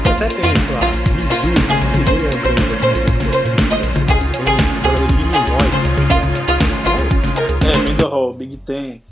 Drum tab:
HH |xxxxxx-xxxxxxxxx|xxxxxx-xxxxxxxxx|xxxxxx-xxxxxxxxx|xxxxxxxxxxxxxxxx|
SD |----o-------o---|----o----o--o---|----o-------o---|----o----o--oo-o|
T1 |-------------o-o|---------o-----o|-------------o-o|-o-------o-----o|
BD |o---o---o---o---|o---o---o---o---|o---o---o---o---|o---o---o---o---|